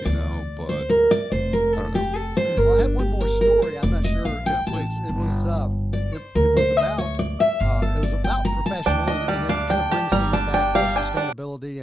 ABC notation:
X:1
M:3/4
L:1/8
Q:1/4=143
K:Gm
V:1 name="Steel-string acoustic guitar"
d3 c B d | c B A G A c | B D G B B c | d e f g a2- |
a2 z2 d c | B c e ^c d =e | f A d g b a | g e d f g a |
b a g f g ^f |]
V:2 name="Five-string banjo"
z6 | z6 | z6 | z6 |
z6 | z6 | z6 | D D G, D D G |
G, D D G, D D |]
V:3 name="Upright bass" clef=bass
D,,6 | F,,,6 | G,,,6 | F,,,2 B,,,2 A,,,2 |
G,,,6 | D,,6 | G,,,6 | D,,6 |
G,,,6 |]